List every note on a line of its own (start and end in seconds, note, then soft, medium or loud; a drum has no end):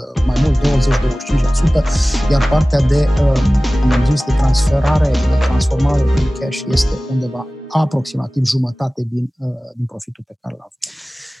0.16 0.44 F1 loud
0.16 2.96 D#3 medium
0.16 0.27 G#3 loud
0.16 2.96 G#3 medium
0.16 0.43 C4 medium
0.16 0.27 D#4 medium
0.16 0.54 D#4 medium
0.16 2.96 F4 loud
0.16 0.43 F4 medium
0.16 0.28 F4 medium
0.16 0.43 G#4 medium
0.16 0.28 C5 loud
0.16 0.43 D#5 medium
0.16 0.43 G#5 medium
0.16 kick loud
0.16 closed hi-hat medium
0.36 1.11 F5 medium
0.36 snare medium
0.36 closed hi-hat medium
0.44 0.72 F1 loud
0.44 0.55 G#3 medium
0.44 0.55 D#4 medium
0.44 0.71 F4 medium
0.44 0.56 F4 medium
0.44 0.71 G#4 medium
0.44 0.56 C5 medium
0.44 0.71 D#5 medium
0.44 0.71 G#5 loud
0.44 kick loud
0.44 closed hi-hat medium
0.55 0.83 D#4 medium
0.55 closed hi-hat medium
0.64 1.39 D#5 medium
0.64 snare medium
0.64 closed hi-hat medium
0.69 0.89 G#3 medium
0.69 closed hi-hat medium
0.73 1.00 F1 medium
0.73 0.99 C4 medium
0.73 0.90 D#4 medium
0.73 0.99 F4 medium
0.73 0.90 F4 medium
0.73 0.99 G#4 medium
0.73 0.90 C5 loud
0.73 0.99 D#5 medium
0.73 0.99 G#5 medium
0.73 closed hi-hat medium
0.83 0.92 D#4 loud
0.92 1.29 D#4 medium
0.92 clap loud
0.92 closed hi-hat medium
1.01 1.09 F1 loud
1.01 1.11 G#3 medium
1.01 1.10 C4 medium
1.01 1.12 D#4 medium
1.01 1.10 F4 medium
1.01 1.12 F4 medium
1.01 1.10 G#4 medium
1.01 1.12 C5 medium
1.01 1.10 D#5 medium
1.01 1.10 G#5 medium
1.11 1.86 F5 medium
1.11 closed hi-hat medium
1.21 closed hi-hat medium
1.29 1.65 F1 loud
1.29 1.40 G#3 loud
1.29 1.65 C4 medium
1.29 1.40 D#4 medium
1.29 1.58 D#4 medium
1.29 1.65 F4 medium
1.29 1.40 F4 medium
1.29 1.65 G#4 medium
1.29 1.41 C5 loud
1.29 1.65 D#5 medium
1.29 1.65 A#5 medium
1.29 closed hi-hat medium
1.39 2.14 D#5 medium
1.39 closed hi-hat medium
1.44 closed hi-hat medium
1.48 closed hi-hat medium
1.58 1.67 D#4 loud
1.66 1.94 F1 loud
1.66 1.77 G#3 loud
1.66 1.93 C4 medium
1.66 1.77 D#4 medium
1.66 2.04 D#4 medium
1.66 1.93 F4 medium
1.66 1.78 F4 medium
1.66 1.93 G#4 medium
1.66 1.78 C5 loud
1.66 1.93 D#5 medium
1.66 kick loud
1.66 closed hi-hat medium
1.86 2.60 F5 medium
1.86 clap medium
1.86 closed hi-hat medium
1.94 2.22 F1 loud
1.94 2.05 G#3 medium
1.94 2.21 C4 loud
1.94 2.05 D#4 medium
1.94 2.21 F4 medium
1.94 2.06 F4 medium
1.94 2.21 G#4 medium
1.94 2.06 C5 medium
1.94 2.21 D#5 medium
1.94 2.21 G#5 loud
1.94 kick loud
1.94 closed hi-hat medium
2.04 2.32 D#4 medium
2.04 closed hi-hat medium
2.14 2.89 D#5 medium
2.14 snare medium
2.14 closed hi-hat soft
2.19 2.39 G#3 medium
2.19 closed hi-hat medium
2.23 2.50 F1 medium
2.23 2.49 C4 medium
2.23 2.40 D#4 medium
2.23 2.49 F4 medium
2.23 2.40 F4 medium
2.23 2.49 G#4 medium
2.23 2.40 C5 loud
2.23 2.49 D#5 medium
2.23 2.49 G#5 medium
2.23 closed hi-hat medium
2.33 2.42 D#4 loud
2.42 2.79 D#4 medium
2.42 clap loud
2.42 closed hi-hat medium
2.51 2.59 F1 loud
2.51 2.61 G#3 medium
2.51 2.60 C4 medium
2.51 2.62 D#4 medium
2.51 2.60 F4 medium
2.51 2.62 F4 medium
2.51 2.60 G#4 medium
2.51 2.62 C5 medium
2.51 2.60 D#5 medium
2.51 2.60 G#5 medium
2.61 4.27 F5 medium
2.61 kick loud
2.61 closed hi-hat medium
2.70 closed hi-hat medium
2.79 3.15 G#1 loud
2.79 2.90 G#3 loud
2.79 3.15 C4 medium
2.79 2.90 D#4 medium
2.79 3.07 D#4 medium
2.79 2.90 F4 loud
2.79 3.15 G#4 medium
2.79 3.15 A#4 medium
2.79 2.91 C5 loud
2.79 3.15 D#5 medium
2.79 3.15 G#5 medium
2.79 kick medium
2.79 closed hi-hat medium
2.89 3.35 D#5 medium
2.89 closed hi-hat medium
2.94 closed hi-hat medium
2.98 6.14 C3 medium
2.98 6.14 A#3 medium
2.98 closed hi-hat medium
3.08 3.17 D#4 loud
3.16 3.44 G#1 medium
3.16 3.27 G#3 loud
3.16 3.27 C4 medium
3.16 3.43 C4 medium
3.16 3.28 G4 medium
3.16 3.43 G#4 medium
3.16 3.43 A#4 medium
3.16 3.28 A#4 loud
3.16 3.43 D#5 medium
3.16 3.46 G5 loud
3.16 3.43 G5 medium
3.16 kick loud
3.16 closed hi-hat medium
3.36 4.10 D#5 medium
3.36 snare medium
3.36 closed hi-hat medium
3.44 3.72 G#1 loud
3.44 3.55 G#3 medium
3.44 3.55 C4 medium
3.44 3.71 C4 loud
3.44 3.56 G4 medium
3.44 3.71 G#4 medium
3.44 3.56 A#4 medium
3.44 3.71 D#5 medium
3.44 kick loud
3.44 closed hi-hat medium
3.54 3.82 D#4 medium
3.54 3.76 G5 medium
3.54 closed hi-hat medium
3.64 4.39 C5 medium
3.64 snare medium
3.64 closed hi-hat soft
3.69 3.89 G#3 medium
3.69 closed hi-hat medium
3.73 4.00 G#1 medium
3.73 3.90 C4 medium
3.73 3.99 C4 medium
3.73 3.90 G4 medium
3.73 3.99 G#4 medium
3.73 3.99 A#4 medium
3.73 3.90 A#4 loud
3.73 3.99 D#5 medium
3.73 3.99 G5 medium
3.73 closed hi-hat medium
3.83 3.92 D#4 loud
3.83 3.97 G5 medium
3.92 4.29 D#4 medium
3.92 clap loud
3.92 closed hi-hat medium
4.01 4.09 G#1 loud
4.01 4.11 G#3 medium
4.01 4.12 C4 medium
4.01 4.10 C4 medium
4.01 4.12 G4 medium
4.01 4.10 G#4 medium
4.01 4.10 A#4 medium
4.01 4.12 A#4 loud
4.01 4.10 D#5 medium
4.01 4.10 G5 medium
4.11 5.14 D#5 medium
4.11 closed hi-hat medium
4.20 4.35 G5 medium
4.20 closed hi-hat medium
4.29 4.69 G#1 loud
4.29 4.40 G#3 loud
4.29 4.40 C4 loud
4.29 4.65 C4 medium
4.29 4.58 D#4 medium
4.29 4.40 G4 medium
4.29 4.65 G#4 medium
4.29 4.65 A#4 medium
4.29 4.41 A#4 loud
4.29 4.65 D#5 medium
4.29 4.65 G#5 medium
4.29 closed hi-hat medium
4.39 6.07 C5 medium
4.39 4.61 G#5 loud
4.39 closed hi-hat medium
4.44 closed hi-hat medium
4.48 closed hi-hat medium
4.58 4.67 D#4 loud
4.66 4.94 C2 medium
4.66 4.77 G3 medium
4.66 4.77 C4 medium
4.66 4.93 C4 medium
4.66 4.72 D#4 medium
4.66 6.16 D#4 loud
4.66 4.78 D#4 medium
4.66 4.93 G4 medium
4.66 4.93 A#4 medium
4.66 4.78 A#4 loud
4.66 4.93 D#5 medium
4.66 4.97 D#5 medium
4.66 4.93 G5 medium
4.66 kick loud
4.66 closed hi-hat medium
4.86 4.94 G5 medium
4.86 clap medium
4.86 closed hi-hat medium
4.95 5.22 C2 loud
4.95 5.05 G3 medium
4.95 5.05 C4 medium
4.95 5.21 C4 loud
4.95 5.06 D#4 medium
4.95 5.21 G4 medium
4.95 5.21 A#4 medium
4.95 5.06 A#4 medium
4.95 5.21 D#5 medium
4.95 5.21 G5 loud
4.95 kick loud
4.95 closed hi-hat medium
5.05 5.12 D#4 medium
5.05 5.27 D#5 medium
5.05 closed hi-hat medium
5.14 5.19 D#5 medium
5.14 snare medium
5.14 closed hi-hat soft
5.19 5.39 G3 medium
5.19 closed hi-hat medium
5.23 5.50 C2 medium
5.23 5.40 C4 medium
5.23 5.49 C4 medium
5.23 5.40 D#4 medium
5.23 5.49 G4 medium
5.23 5.49 A#4 medium
5.23 5.40 A#4 loud
5.23 5.49 D#5 medium
5.23 5.49 G5 medium
5.23 closed hi-hat medium
5.33 5.40 D#4 loud
5.33 5.47 D#5 medium
5.42 5.47 D#4 medium
5.42 clap loud
5.42 closed hi-hat medium
5.51 5.59 C2 loud
5.51 5.61 G3 medium
5.51 5.62 C4 medium
5.51 5.61 C4 medium
5.51 5.62 D#4 medium
5.51 5.60 G4 medium
5.51 5.61 A#4 medium
5.51 5.62 A#4 medium
5.51 5.61 D#5 medium
5.51 5.61 G5 medium
5.61 5.64 G5 loud
5.61 kick loud
5.61 closed hi-hat medium
5.70 5.75 G4 medium
5.70 5.85 A#4 medium
5.70 closed hi-hat medium
5.79 6.15 C2 loud
5.79 5.90 G3 loud
5.79 5.90 C4 medium
5.79 6.15 C4 medium
5.79 5.90 D#4 medium
5.79 6.15 G4 medium
5.79 6.15 A#4 medium
5.79 5.91 A#4 loud
5.79 5.85 D#5 medium
5.79 6.15 D#5 medium
5.79 6.15 A#5 medium
5.79 kick medium
5.79 closed hi-hat medium
5.89 6.11 G4 medium
5.89 5.92 D#5 medium
5.89 closed hi-hat soft
5.94 closed hi-hat medium
5.98 6.03 G4 loud
5.98 closed hi-hat medium
6.08 6.11 C5 medium
6.14 6.28 F1 medium
6.14 6.26 G#3 medium
6.14 6.28 C4 medium
6.14 6.27 D#4 medium
6.14 6.28 D#4 loud
6.14 6.28 F4 medium
6.14 6.28 G#4 medium
6.14 6.28 G#5 loud
6.14 kick loud
6.14 snare medium
6.18 6.28 F4 medium
6.18 6.29 C5 loud
6.70 6.91 F1 medium
6.70 6.86 G#3 medium
6.70 6.87 C4 medium
6.70 6.87 D#4 medium
6.70 6.91 D#4 medium
6.70 6.87 F4 medium
6.70 6.88 F4 medium
6.70 6.87 G#4 medium
6.70 6.87 D#5 medium
6.70 6.87 G#5 medium
6.70 kick loud
6.70 crash medium
6.76 6.89 C5 medium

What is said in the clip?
mai mult 20-25%, iar partea de, um, cum am zis, de transferare, de transformare în cash este undeva aproximativ jumătate din, uh, din profitul pe care l-am